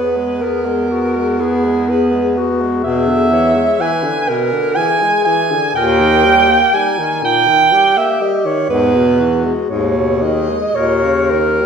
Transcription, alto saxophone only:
0, 0, Header, 1, 2, 480
1, 0, Start_track
1, 0, Tempo, 967742
1, 1411, Time_signature, 3, 2, 24, 8
1, 2367, Tempo, 980392
1, 4287, Tempo, 995025
1, 4767, Tempo, 1063830
1, 5247, Tempo, 1142857
1, 5626, End_track
2, 0, Start_track
2, 0, Title_t, "Alto saxophone"
2, 0, Program_c, 0, 65
2, 0, Note_on_c, 0, 71, 90
2, 206, Note_on_c, 0, 70, 81
2, 214, Note_off_c, 0, 71, 0
2, 696, Note_on_c, 0, 68, 93
2, 703, Note_off_c, 0, 70, 0
2, 939, Note_on_c, 0, 71, 86
2, 946, Note_off_c, 0, 68, 0
2, 1176, Note_off_c, 0, 71, 0
2, 1407, Note_on_c, 0, 76, 102
2, 1890, Note_on_c, 0, 80, 89
2, 1898, Note_off_c, 0, 76, 0
2, 2126, Note_on_c, 0, 70, 107
2, 2133, Note_off_c, 0, 80, 0
2, 2361, Note_on_c, 0, 80, 114
2, 2368, Note_off_c, 0, 70, 0
2, 2596, Note_off_c, 0, 80, 0
2, 2599, Note_on_c, 0, 80, 101
2, 2842, Note_off_c, 0, 80, 0
2, 2847, Note_on_c, 0, 79, 108
2, 3332, Note_on_c, 0, 80, 100
2, 3339, Note_off_c, 0, 79, 0
2, 3575, Note_off_c, 0, 80, 0
2, 3578, Note_on_c, 0, 79, 115
2, 3935, Note_on_c, 0, 76, 94
2, 3942, Note_off_c, 0, 79, 0
2, 4053, Note_on_c, 0, 75, 91
2, 4061, Note_off_c, 0, 76, 0
2, 4174, Note_on_c, 0, 73, 92
2, 4181, Note_off_c, 0, 75, 0
2, 4287, Note_off_c, 0, 73, 0
2, 4290, Note_on_c, 0, 71, 107
2, 4627, Note_off_c, 0, 71, 0
2, 4771, Note_on_c, 0, 73, 80
2, 5006, Note_on_c, 0, 75, 94
2, 5012, Note_off_c, 0, 73, 0
2, 5246, Note_on_c, 0, 73, 105
2, 5253, Note_off_c, 0, 75, 0
2, 5477, Note_on_c, 0, 70, 90
2, 5484, Note_off_c, 0, 73, 0
2, 5626, Note_off_c, 0, 70, 0
2, 5626, End_track
0, 0, End_of_file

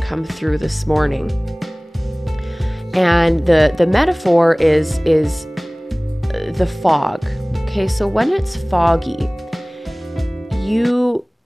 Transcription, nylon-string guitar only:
0, 0, Header, 1, 2, 480
1, 0, Start_track
1, 0, Tempo, 659341
1, 697, Time_signature, 4, 2, 24, 8
1, 7951, End_track
2, 0, Start_track
2, 0, Title_t, "Nylon-string guitar"
2, 0, Program_c, 0, 24
2, 0, Note_on_c, 0, 69, 81
2, 328, Note_off_c, 0, 69, 0
2, 702, Note_on_c, 0, 67, 96
2, 1283, Note_off_c, 0, 67, 0
2, 1654, Note_on_c, 0, 69, 96
2, 1871, Note_off_c, 0, 69, 0
2, 1907, Note_on_c, 0, 69, 72
2, 2119, Note_off_c, 0, 69, 0
2, 2132, Note_on_c, 0, 67, 90
2, 2351, Note_off_c, 0, 67, 0
2, 2625, Note_on_c, 0, 66, 97
2, 2838, Note_off_c, 0, 66, 0
2, 2850, Note_on_c, 0, 66, 78
2, 3305, Note_off_c, 0, 66, 0
2, 3338, Note_on_c, 0, 64, 76
2, 3554, Note_off_c, 0, 64, 0
2, 3582, Note_on_c, 0, 64, 87
2, 3796, Note_off_c, 0, 64, 0
2, 3823, Note_on_c, 0, 69, 80
2, 4171, Note_off_c, 0, 69, 0
2, 4535, Note_on_c, 0, 67, 98
2, 5120, Note_off_c, 0, 67, 0
2, 5496, Note_on_c, 0, 69, 93
2, 5709, Note_off_c, 0, 69, 0
2, 5718, Note_on_c, 0, 69, 77
2, 5943, Note_off_c, 0, 69, 0
2, 5966, Note_on_c, 0, 67, 83
2, 6187, Note_off_c, 0, 67, 0
2, 6454, Note_on_c, 0, 66, 94
2, 6672, Note_off_c, 0, 66, 0
2, 6699, Note_on_c, 0, 66, 84
2, 7150, Note_off_c, 0, 66, 0
2, 7173, Note_on_c, 0, 64, 80
2, 7386, Note_off_c, 0, 64, 0
2, 7395, Note_on_c, 0, 64, 87
2, 7621, Note_off_c, 0, 64, 0
2, 7655, Note_on_c, 0, 69, 83
2, 7951, Note_off_c, 0, 69, 0
2, 7951, End_track
0, 0, End_of_file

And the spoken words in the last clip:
come through this morning. And the the metaphor is is uh, the fog. Okay? So when it's foggy, you